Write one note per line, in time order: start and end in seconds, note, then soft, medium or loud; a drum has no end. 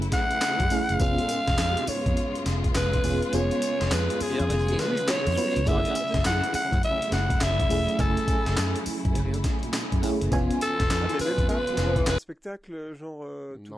0.00 10.28 C#3 medium
0.00 0.96 F#3 medium
0.00 0.71 A3 medium
0.00 0.96 A3 medium
0.00 0.71 C#4 medium
0.00 0.72 E4 medium
0.00 0.96 E4 loud
0.00 0.72 G#4 medium
0.00 1.02 B4 medium
0.00 closed hi-hat medium
0.12 1.02 F#5 loud
0.12 kick medium
0.12 snare medium
0.12 closed hi-hat medium
0.12 tambourine medium
0.31 closed hi-hat medium
0.41 snare loud
0.41 clap loud
0.41 closed hi-hat medium
0.41 tambourine medium
0.60 0.69 F#2 medium
0.60 kick medium
0.60 closed hi-hat medium
0.70 0.97 A3 medium
0.70 0.97 C#4 medium
0.70 0.97 E4 medium
0.70 0.97 G#4 medium
0.70 open hi-hat medium
0.70 tambourine medium
0.89 0.98 F#1 medium
0.89 closed hi-hat medium
1.00 1.16 F1 loud
1.00 5.62 G#3 medium
1.00 1.97 B3 medium
1.00 5.62 B3 medium
1.00 1.98 C#4 medium
1.00 5.62 F4 medium
1.00 1.98 F4 medium
1.00 1.98 G#4 medium
1.00 1.90 F5 loud
1.00 kick loud
1.00 closed hi-hat medium
1.00 tambourine medium
1.18 closed hi-hat medium
1.29 closed hi-hat medium
1.29 tambourine medium
1.47 1.57 F1 medium
1.47 kick medium
1.47 snare medium
1.47 closed hi-hat medium
1.58 1.74 F2 loud
1.58 snare loud
1.58 clap loud
1.58 closed hi-hat medium
1.58 tambourine loud
1.77 closed hi-hat medium
1.87 2.46 C#5 medium
1.87 muted fingered electric bass stroke medium
1.87 open hi-hat medium
1.87 tambourine medium
2.06 2.15 F2 medium
2.06 kick loud
2.06 closed hi-hat soft
2.17 closed hi-hat medium
2.35 closed hi-hat medium
2.46 2.70 F1 medium
2.46 snare medium
2.46 closed hi-hat medium
2.46 tambourine medium
2.64 kick medium
2.64 closed hi-hat medium
2.75 2.99 F1 loud
2.75 3.36 B4 medium
2.75 snare loud
2.75 clap medium
2.75 closed hi-hat medium
2.75 tambourine loud
2.93 kick medium
2.93 closed hi-hat medium
3.04 3.20 E1 loud
3.04 3.30 B3 medium
3.04 3.30 C#4 medium
3.04 3.30 F4 medium
3.04 3.30 G#4 medium
3.04 open hi-hat medium
3.04 tambourine medium
3.22 closed hi-hat medium
3.33 3.49 F1 loud
3.33 4.30 B3 medium
3.33 4.31 C#4 medium
3.33 4.31 F4 medium
3.33 4.31 G#4 medium
3.33 3.95 C#5 loud
3.33 closed hi-hat medium
3.33 tambourine medium
3.51 closed hi-hat medium
3.62 closed hi-hat medium
3.62 tambourine medium
3.81 3.90 F1 medium
3.81 snare medium
3.81 closed hi-hat medium
3.91 4.07 F2 loud
3.91 4.23 B4 medium
3.91 snare loud
3.91 clap loud
3.91 closed hi-hat medium
3.91 tambourine loud
4.10 closed hi-hat medium
4.20 4.81 G#4 loud
4.20 muted fingered electric bass stroke soft
4.20 open hi-hat medium
4.20 tambourine medium
4.40 4.48 F2 medium
4.40 closed hi-hat soft
4.50 4.74 F1 loud
4.50 closed hi-hat medium
4.68 closed hi-hat medium
4.79 5.11 B4 loud
4.79 snare medium
4.79 closed hi-hat medium
4.79 tambourine medium
4.97 closed hi-hat medium
5.08 5.69 C#5 loud
5.08 snare loud
5.08 clap loud
5.08 closed hi-hat medium
5.08 tambourine medium
5.27 5.35 F2 loud
5.27 closed hi-hat medium
5.37 5.63 B3 medium
5.37 5.63 C#4 medium
5.37 5.63 F4 medium
5.37 5.63 B4 medium
5.37 open hi-hat medium
5.37 tambourine medium
5.56 5.65 C#2 medium
5.56 closed hi-hat medium
5.66 5.82 F#1 loud
5.66 10.28 F#3 medium
5.66 6.63 A3 medium
5.66 10.28 A3 medium
5.66 6.63 C#4 medium
5.66 10.28 E4 medium
5.66 6.63 E4 medium
5.66 6.64 G#4 medium
5.66 6.25 E5 loud
5.66 kick loud
5.66 closed hi-hat medium
5.66 tambourine medium
5.85 closed hi-hat medium
5.95 closed hi-hat medium
5.95 tambourine medium
6.14 6.23 F#1 medium
6.14 kick loud
6.14 snare medium
6.14 closed hi-hat medium
6.24 6.40 F#2 loud
6.24 6.52 F#5 loud
6.24 snare loud
6.24 clap loud
6.24 closed hi-hat medium
6.24 tambourine loud
6.44 closed hi-hat medium
6.54 6.81 F#5 loud
6.54 muted fingered electric bass stroke soft
6.54 open hi-hat medium
6.54 tambourine medium
6.72 6.81 F#2 medium
6.72 kick loud
6.72 closed hi-hat soft
6.83 7.11 E5 loud
6.83 closed hi-hat medium
7.02 closed hi-hat medium
7.12 7.36 F#1 medium
7.12 7.45 F#5 loud
7.12 snare medium
7.12 closed hi-hat medium
7.12 tambourine medium
7.30 kick loud
7.30 closed hi-hat medium
7.41 7.65 F#1 loud
7.41 8.02 E5 loud
7.41 snare loud
7.41 clap loud
7.41 closed hi-hat medium
7.41 tambourine medium
7.60 kick medium
7.60 closed hi-hat medium
7.70 7.86 E1 medium
7.70 7.95 A3 medium
7.70 7.95 C#4 medium
7.70 7.96 E4 medium
7.70 7.96 G#4 medium
7.70 open hi-hat medium
7.70 tambourine medium
7.89 closed hi-hat soft
7.99 8.15 F#1 loud
7.99 8.96 A3 medium
7.99 8.96 C#4 medium
7.99 8.96 E4 medium
7.99 8.87 A4 medium
7.99 8.97 G#5 medium
7.99 kick loud
7.99 closed hi-hat medium
7.99 tambourine medium
8.17 closed hi-hat medium
8.28 kick loud
8.28 closed hi-hat medium
8.28 tambourine medium
8.46 8.56 F#1 medium
8.46 snare medium
8.46 closed hi-hat medium
8.57 8.73 F#2 loud
8.57 snare loud
8.57 clap loud
8.57 closed hi-hat medium
8.57 tambourine loud
8.76 closed hi-hat medium
8.86 muted fingered electric bass stroke soft
8.86 open hi-hat medium
8.86 tambourine medium
9.05 9.14 F#2 medium
9.05 kick loud
9.05 closed hi-hat soft
9.15 9.40 F#1 loud
9.15 closed hi-hat medium
9.34 closed hi-hat medium
9.44 kick medium
9.44 snare medium
9.44 closed hi-hat medium
9.44 tambourine medium
9.63 closed hi-hat medium
9.73 snare loud
9.73 clap loud
9.73 closed hi-hat medium
9.73 tambourine medium
9.92 10.01 F#2 loud
9.92 kick medium
9.92 closed hi-hat medium
10.03 10.28 A3 medium
10.03 10.29 C#4 medium
10.03 10.29 E4 medium
10.03 10.29 G#4 loud
10.03 open hi-hat medium
10.03 tambourine medium
10.21 10.30 F#1 medium
10.21 closed hi-hat soft
10.31 10.48 F1 loud
10.31 12.18 C#3 medium
10.31 12.18 F3 medium
10.31 11.29 B3 loud
10.31 12.18 B3 medium
10.31 11.29 C#4 medium
10.31 12.18 F4 medium
10.31 11.29 F4 medium
10.31 11.30 G#5 loud
10.31 kick loud
10.31 closed hi-hat medium
10.31 tambourine medium
10.51 closed hi-hat medium
10.61 11.16 A4 loud
10.61 closed hi-hat medium
10.61 tambourine medium
10.80 10.89 F1 medium
10.80 kick medium
10.80 snare medium
10.80 closed hi-hat medium
10.90 11.06 F2 loud
10.90 snare loud
10.90 clap loud
10.90 closed hi-hat medium
10.90 tambourine loud
11.09 closed hi-hat medium
11.19 11.47 B4 loud
11.19 muted fingered electric bass stroke medium
11.19 open hi-hat medium
11.19 tambourine medium
11.38 11.47 F2 medium
11.38 kick loud
11.38 closed hi-hat medium
11.49 12.03 B4 loud
11.49 closed hi-hat medium
11.67 closed hi-hat medium
11.77 12.02 F1 loud
11.77 snare medium
11.77 closed hi-hat medium
11.77 tambourine medium
11.96 kick medium
11.96 closed hi-hat medium
12.07 12.18 F1 medium
12.07 12.18 B4 loud
12.07 snare loud
12.07 clap loud
12.07 closed hi-hat medium
12.07 tambourine medium